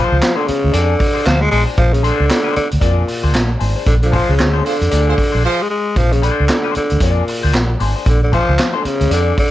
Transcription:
Already playing: F3 D4 G#4 C5
0.12 C#2
0.21 snare, clap, closed hi-hat
0.36 D3 D4 G#4 C5
0.46 C#3, muted clean electric guitar stroke, muted fingered electric bass stroke, closed hi-hat
0.62 D2, muted clean electric guitar stroke
0.72 F2 D3 D4 G#4 D5, closed hi-hat
1.00 kick, open hi-hat
1.14 D4 G#4 C5
1.25 D2 F3, muted clean electric guitar stroke, snare, clap, closed hi-hat
1.40 G#3, muted clean electric guitar stroke
1.51 A#1 G#3 D4 G#4 C5, open hi-hat
1.66 D4 G#4 C5
1.78 A#1 F3, kick, closed hi-hat
1.93 C#3, closed hi-hat
2.03 D3 D4 G#4 C5, closed hi-hat
2.20 C#2
2.29 muted clean electric guitar stroke, snare, clap, closed hi-hat
2.44 D4 G#4 C5
2.56 D3, muted fingered electric bass stroke, closed hi-hat
2.71 D2, muted clean electric guitar stroke, closed hi-hat
2.80 F2 A#2 D4 G#4 D5, kick, closed hi-hat
3.07 muted clean electric guitar stroke, open hi-hat
3.23 D2 D4 G#4 C5
3.34 A#1, muted clean electric guitar stroke, snare, clap, closed hi-hat
3.50 muted clean electric guitar stroke
3.59 G#1 D4 G#4 C5, open hi-hat
3.76 D4 G#4 C5
3.87 A#1 D3, kick, closed hi-hat
4.02 D3 F3, closed hi-hat
4.09 D3 D4 G#4
4.13 F3 C5, kick, open hi-hat
4.29 C#2 C#3
4.39 D2, snare, clap, closed hi-hat
4.53 D4 G#4 C5
4.64 D3 F4 G#4 C5, muted clean electric guitar stroke, open hi-hat
4.80 F2, muted clean electric guitar stroke, closed hi-hat
4.90 D2 D4 G#4 D5, closed hi-hat
5.08 F4 G#4 C5
5.18 muted clean electric guitar stroke, kick, open hi-hat
5.32 A#1 D4 G#4 C5
5.44 F3 F4 G#4 C5
5.62 G#3
5.70 G#3
5.96 A#1 F3, kick, closed hi-hat
6.12 C#3, closed hi-hat
6.22 D3 D4 G#4 C5, closed hi-hat
6.40 C#2
6.48 muted clean electric guitar stroke, snare, clap, closed hi-hat
6.64 D4 G#4 C5
6.75 D3, muted clean electric guitar stroke, muted fingered electric bass stroke, closed hi-hat
6.90 D2, muted clean electric guitar stroke, closed hi-hat
7.00 F2 A#2 D4 G#4 D5, kick, closed hi-hat
7.28 muted clean electric guitar stroke, open hi-hat
7.43 D2 D4 G#4 C5
7.54 A#1, muted clean electric guitar stroke, snare, clap, closed hi-hat
7.69 muted clean electric guitar stroke
7.80 G#1 D4 G#4 C5, open hi-hat
7.96 D4 G#4 C5
8.06 A#1 D3, kick, closed hi-hat
8.23 D3
8.32 F3 D4 G#4 C5, kick, closed hi-hat
8.49 C#2
8.58 muted clean electric guitar stroke, snare, clap, closed hi-hat
8.74 D3 D4 G#4 C5
8.84 C#3, muted clean electric guitar stroke, muted fingered electric bass stroke, closed hi-hat
9.00 D2, muted clean electric guitar stroke, closed hi-hat
9.10 F2 D3 D4 G#4 D5, closed hi-hat
9.37 D3, muted clean electric guitar stroke, kick, open hi-hat

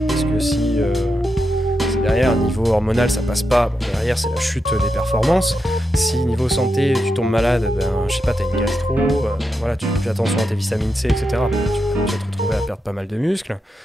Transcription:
Already playing: A#1 D#4
0.09 D#3 C#4 G4 C5, cross-stick, closed hi-hat
0.40 D4
0.51 A#1, kick, open hi-hat
0.83 F4
0.94 closed hi-hat
1.24 G4, open hi-hat
1.37 F1, kick, open hi-hat
1.79 G#3 D4 G4, cross-stick, snare, closed hi-hat
2.09 kick, open hi-hat
2.22 F1 F3 C4 D#4 G#4, kick, open hi-hat
2.65 closed hi-hat
2.94 G#3 D4 G4, open hi-hat
3.08 A#1, kick, open hi-hat
3.51 cross-stick, closed hi-hat
3.80 snare, open hi-hat
3.93 D#2, kick, open hi-hat
4.24 A#4
4.36 C5, closed hi-hat
4.65 C#2 C#5, open hi-hat
4.79 A#1 C#5, kick, open hi-hat
5.23 cross-stick, closed hi-hat
5.51 C5, open hi-hat
5.64 E2 A#4, kick, open hi-hat
5.94 A4, kick
6.09 closed hi-hat
6.38 open hi-hat
6.51 G2 G4, kick, open hi-hat
6.95 cross-stick, closed hi-hat
7.22 G2 F4
7.37 A#1, kick, open hi-hat
7.66 G#4
7.81 closed hi-hat
8.10 C5, open hi-hat
8.23 F1, kick, open hi-hat
8.53 G#3 D4 G4
8.67 cross-stick, closed hi-hat
8.96 D3 A3 C4 F4
9.09 D2, kick, open hi-hat
9.39 snare
9.52 closed hi-hat
9.81 G#2 F3 B3 D4, open hi-hat
9.95 G2, kick, open hi-hat
10.24 F3 B3 D4, snare
10.38 cross-stick, closed hi-hat
10.67 open hi-hat
10.80 C2, kick, open hi-hat
11.09 G4, kick, ride
11.51 G3 A#3 D#4 G#4, open hi-hat
11.66 G1, kick, open hi-hat
11.95 G3 A#3 D#4
12.08 G2, cross-stick, closed hi-hat
12.38 A#4, open hi-hat
12.51 C2, kick, open hi-hat

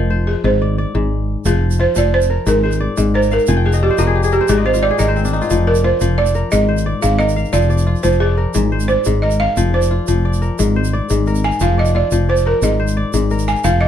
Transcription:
Already playing: F1 F3 G#4 A#4 D#5
0.10 C5
0.27 G#4
0.44 G#1 G#2 C5
0.62 D5
0.78 D5
0.94 G#1 G#2
1.45 F1 F3 G#4, shaker
1.71 shaker
1.79 F4 C5
1.96 F1 F3 D5, shaker
2.14 C5
2.21 shaker
2.30 A#4
2.46 G#1 G#2 A#4, shaker
2.63 G#4 C5
2.72 shaker
2.80 D5
2.97 G#1 G#2, shaker
3.14 A#4 C5
3.23 shaker
3.31 A#4 F5, shaker
3.39 shaker
3.47 F1 F3 G#5, shaker
3.57 G5
3.65 G#4 F5
3.72 D#5, shaker
3.83 G4 D5
3.90 C5
3.98 F1 F3 F4 A#4, shaker
4.07 G#4
4.15 G4
4.23 G#4, shaker
4.31 G4 A#4, shaker
4.41 C5
4.48 G#1 G#2 G#4 D5, shaker
4.58 D#5
4.65 C5 F5
4.74 F4, shaker
4.82 G4 D5
4.91 G#4
4.99 G#1 G#2 A#4 D#5, shaker
5.08 C5
5.16 C4, shaker
5.25 D4, shaker
5.33 D#4
5.42 F4, shaker
5.50 F1 F3, shaker
5.67 A#4 D5
5.75 shaker
5.84 F4 C5
6.01 F1 F3, shaker
6.18 D5
6.26 shaker
6.34 A#4, shaker
6.52 G#1 G#2 D#5, shaker
6.68 C5
6.77 shaker
6.86 D5
7.02 G#1 G#2 F5, shaker
7.19 A#4 D#5, shaker
7.29 shaker
7.36 F5, shaker
7.45 shaker
7.53 F1 F3 D5, shaker
7.70 D5, shaker
7.78 shaker
7.87 F4
7.95 shaker
8.03 F1 F3 C5, shaker
8.20 G#4 D5
8.37 A#4
8.54 G#1 G#2, shaker
8.72 C5
8.80 shaker
8.88 C5 D5
9.05 G#1 G#2, shaker
9.22 A#4 D#5
9.31 shaker
9.40 F5
9.57 F1 F3, shaker
9.74 C5 D5
9.82 shaker
9.91 F4
10.07 F1 F3, shaker
10.25 D5
10.33 shaker
10.42 A#4, shaker
10.59 G#1 G#2, shaker
10.76 C5
10.84 shaker
10.93 D5
11.10 G#1 G#2, shaker
11.27 A#4, shaker
11.35 shaker
11.44 F5 G#5
11.51 shaker
11.60 F1 F3 F5, shaker
11.78 D5 D#5
11.85 shaker
11.95 F4 D5
12.11 F1 F3, shaker
12.29 C5 D5
12.36 shaker
12.46 A#4
12.62 G#1 G#2 D#5, shaker
12.80 C5
12.88 shaker
12.97 D5
13.13 G#1 G#2, shaker
13.30 A#4, shaker
13.39 shaker
13.47 F5 G#5, shaker
13.56 shaker
13.64 F1 F3 F5, shaker
13.81 D5 D#5

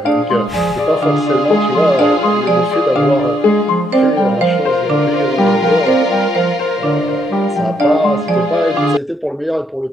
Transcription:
Already playing: C5 G5
0.05 D4 F4 G#4 D5 F5
0.30 G#3 G#4 C6
0.54 F3 G#4 D5 G#5
0.78 G#4 D5
1.02 D3 D4 G#4 F5
1.26 G#4 D5
1.50 G#3 G#4
1.74 F3 G#4 C6
1.99 D4 G#4 D5 F5
2.23 G#3 G#4 C6
2.47 F3 G#4 D5 G#5
2.71 G#4 D5
2.95 D3 D4 G#4 F5
3.20 G#4 D5
3.44 G#3 G#4
3.68 F3 C6
3.92 C4 F4 A#4 C5 D5
4.17 G3 A#4 G5
4.41 F3 A#4 C5 F5
4.65 A#4 C5
4.90 D3 D4 A#4 D5
5.14 A#4 C5
5.38 G3 G4 A#4
5.62 F3 A#4 G5
5.86 C4 A#4 C5 D5
6.11 G3 A#4 G5
6.35 F3 A#4 C5 F5
6.59 A#4 C5
6.83 D3 D4 A#4 D5
7.08 A#4 C5
7.32 G3 G4 A#4
7.56 F3 G5
7.80 D4 F4 G#4 D5 F5
8.04 G#3 G#4 C6
8.28 F3 G#4 D5 G#5
8.52 G#4 D5
8.77 D3 D4 G#4 F5

